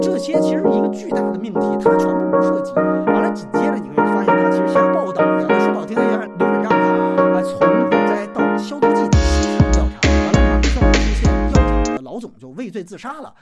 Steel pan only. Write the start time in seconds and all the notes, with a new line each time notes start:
0.34 D#5
1.86 A#4
2.33 C#5
2.77 D#5
3.98 A#4
4.28 A#4
4.75 C#5
5.19 D#5
6.70 A#4
7.18 C#5
7.62 C#5
8.82 A#4